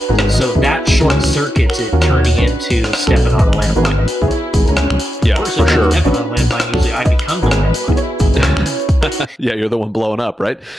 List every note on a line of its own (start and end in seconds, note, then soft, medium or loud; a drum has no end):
0.00 0.80 F#4 medium
0.00 0.80 B4 medium
0.05 0.80 G#5 medium
0.09 0.40 G#1 loud
0.09 0.18 B3 medium
0.09 0.18 D#4 medium
0.09 0.18 F#4 medium
0.09 0.24 G#4 medium
0.09 0.18 A#4 loud
0.09 0.24 B4 loud
0.19 cross-stick loud
0.19 closed hi-hat medium
0.32 0.56 B4 medium
0.32 0.56 D#5 medium
0.41 1.33 E4 medium
0.41 open hi-hat loud
0.55 0.63 C#2 medium
0.55 0.70 B3 medium
0.55 0.70 D#4 medium
0.55 0.70 E4 medium
0.55 0.70 G#4 loud
0.55 kick medium
0.64 0.89 E4 medium
0.64 2.86 C#5 medium
0.64 0.89 C#5 loud
0.64 closed hi-hat medium
0.87 0.99 G#1 medium
0.87 1.05 B3 medium
0.87 1.05 D#4 medium
0.87 1.05 E4 medium
0.87 1.05 G#4 medium
0.87 kick loud
0.87 open hi-hat loud
1.01 1.20 C#2 medium
1.01 1.25 C#4 medium
1.01 1.25 A#4 loud
1.01 closed hi-hat medium
1.10 cross-stick loud
1.10 closed hi-hat medium
1.24 1.32 C#2 medium
1.24 finger snap medium
1.33 2.48 D#4 medium
1.33 open hi-hat loud
1.47 closed hi-hat soft
1.56 kick loud
1.56 closed hi-hat medium
1.70 1.94 F#4 medium
1.70 1.94 A#4 loud
1.70 finger snap medium
1.79 open hi-hat loud
1.86 2.86 F#5 medium
1.93 2.36 D#2 loud
1.93 2.01 C#4 medium
1.93 2.01 F4 medium
1.93 2.01 F#4 medium
1.93 2.01 A#4 medium
2.02 2.26 F#4 medium
2.02 2.26 A#4 medium
2.02 cross-stick loud
2.02 closed hi-hat medium
2.25 open hi-hat loud
2.38 2.46 A#1 medium
2.38 2.53 C#4 medium
2.38 2.53 D4 medium
2.38 2.53 F#4 medium
2.38 2.62 B4 medium
2.38 2.53 C#5 medium
2.38 2.62 D5 medium
2.38 kick medium
2.38 closed hi-hat soft
2.48 3.39 D4 medium
2.48 closed hi-hat medium
2.57 4.47 B4 medium
2.70 kick medium
2.70 open hi-hat loud
2.84 cross-stick medium
2.84 open hi-hat medium
2.93 cross-stick loud
2.93 closed hi-hat medium
3.07 3.41 B1 loud
3.07 3.15 C#4 loud
3.07 3.15 D4 medium
3.07 3.15 F#4 medium
3.07 3.15 A4 loud
3.07 finger snap medium
3.07 kick loud
3.16 open hi-hat loud
3.30 closed hi-hat soft
3.39 3.73 G#1 loud
3.39 4.47 F#4 medium
3.39 3.63 B4 medium
3.39 3.63 D#5 loud
3.39 kick loud
3.39 closed hi-hat medium
3.39 shaker medium
3.53 finger snap medium
3.53 shaker soft
3.62 open hi-hat loud
3.62 shaker medium
3.72 4.06 G#1 loud
3.72 3.84 B3 medium
3.72 3.84 F#4 medium
3.72 3.90 G#4 medium
3.72 3.90 B4 medium
3.72 4.46 G#5 medium
3.72 shaker soft
3.76 3.84 D#4 medium
3.76 3.84 A#4 medium
3.85 cross-stick loud
3.85 closed hi-hat medium
3.85 shaker medium
3.99 4.22 B4 medium
3.99 4.22 D#5 medium
4.08 5.00 E4 medium
4.08 open hi-hat loud
4.08 shaker medium
4.15 6.53 C#5 medium
4.22 4.30 C#2 medium
4.22 4.37 B3 medium
4.22 4.37 D#4 medium
4.22 4.37 E4 medium
4.22 4.37 G#4 loud
4.22 kick medium
4.22 shaker soft
4.31 4.55 E4 medium
4.31 4.55 C#5 loud
4.31 closed hi-hat medium
4.31 shaker medium
4.38 5.00 B5 medium
4.54 4.66 G#1 medium
4.54 4.71 B3 medium
4.54 4.71 D#4 medium
4.54 4.71 E4 medium
4.54 4.71 G#4 medium
4.54 kick loud
4.54 open hi-hat loud
4.54 shaker loud
4.67 4.87 C#2 medium
4.67 4.91 C#4 medium
4.67 4.91 A#4 loud
4.67 closed hi-hat medium
4.67 shaker soft
4.76 cross-stick loud
4.76 closed hi-hat medium
4.76 shaker soft
4.90 4.98 C#2 medium
4.90 finger snap medium
5.00 6.14 D#4 medium
5.00 open hi-hat loud
5.00 shaker loud
5.13 closed hi-hat soft
5.13 shaker soft
5.22 kick loud
5.22 closed hi-hat medium
5.22 shaker medium
5.36 5.60 F#4 medium
5.36 5.60 A#4 medium
5.36 finger snap medium
5.36 shaker soft
5.45 open hi-hat loud
5.45 shaker medium
5.52 6.53 F#5 medium
5.59 6.02 D#2 loud
5.59 5.67 C#4 medium
5.59 5.67 F4 medium
5.59 5.67 F#4 medium
5.59 5.67 A#4 loud
5.59 shaker soft
5.68 5.92 F#4 medium
5.68 5.92 A#4 medium
5.68 cross-stick loud
5.68 closed hi-hat medium
5.68 shaker medium
5.91 open hi-hat loud
5.91 shaker loud
6.05 6.13 A#1 medium
6.05 6.20 C#4 medium
6.05 6.20 D4 medium
6.05 6.20 F#4 medium
6.05 6.29 B4 medium
6.05 6.20 C#5 medium
6.05 6.29 D5 medium
6.05 shaker soft
6.14 7.06 D4 medium
6.14 closed hi-hat medium
6.14 shaker medium
6.37 6.49 B1 medium
6.37 7.06 A5 medium
6.37 open hi-hat loud
6.37 shaker loud
6.42 8.13 B4 medium
6.51 cross-stick medium
6.51 open hi-hat medium
6.51 shaker soft
6.60 cross-stick loud
6.60 closed hi-hat medium
6.60 shaker medium
6.74 6.82 E2 medium
6.74 6.82 C#4 medium
6.74 6.82 D4 medium
6.74 6.82 F#4 medium
6.74 6.82 A4 medium
6.74 finger snap medium
6.74 kick loud
6.82 open hi-hat loud
6.82 shaker loud
6.96 closed hi-hat soft
6.96 shaker soft
7.05 8.13 F#4 medium
7.05 7.30 B4 medium
7.05 7.30 D#5 loud
7.05 kick loud
7.05 closed hi-hat medium
7.05 shaker medium
7.19 finger snap medium
7.19 shaker soft
7.28 open hi-hat loud
7.28 shaker medium
7.38 8.13 G#5 medium
7.42 7.72 G#1 loud
7.42 7.50 B3 medium
7.42 7.50 D#4 medium
7.42 7.50 F#4 medium
7.42 7.57 G#4 medium
7.42 7.50 A#4 loud
7.42 7.57 B4 loud
7.42 shaker soft
7.51 cross-stick loud
7.51 closed hi-hat medium
7.51 shaker medium
7.65 7.89 B4 medium
7.65 7.89 D#5 loud
7.74 8.66 E4 medium
7.74 open hi-hat loud
7.74 shaker medium
7.88 7.96 C#2 medium
7.88 8.03 B3 medium
7.88 8.03 D#4 medium
7.88 8.03 E4 medium
7.88 8.03 G#4 loud
7.88 kick medium
7.88 shaker soft
7.97 8.21 E4 medium
7.97 8.21 C#5 loud
7.97 9.25 C#5 medium
7.97 closed hi-hat medium
7.97 shaker medium
8.19 8.32 G#1 medium
8.19 8.38 B3 medium
8.19 8.38 D#4 medium
8.19 8.38 E4 medium
8.19 8.38 G#4 medium
8.19 kick loud
8.19 open hi-hat loud
8.19 shaker medium
8.34 8.53 C#2 medium
8.34 8.58 C#4 medium
8.34 8.58 A#4 loud
8.34 closed hi-hat medium
8.34 shaker soft
8.43 cross-stick loud
8.43 closed hi-hat medium
8.43 shaker medium
8.57 8.65 C#2 medium
8.57 finger snap medium
8.66 9.25 D#4 medium
8.66 open hi-hat loud
8.66 shaker loud
8.80 closed hi-hat soft
8.80 shaker soft
8.89 kick loud
8.89 closed hi-hat medium
8.89 shaker medium
8.96 9.25 F#5 medium
9.02 9.25 F#4 medium
9.02 9.25 A#4 loud
9.02 finger snap medium
9.02 shaker soft
9.12 open hi-hat loud
9.12 shaker medium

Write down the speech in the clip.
and so that short circuits it, turning into stepping on a landmine. Of yeah, course, for sure. Stepping on a landmine, usually I become the landmine. yeah, you're the one blowing up, right?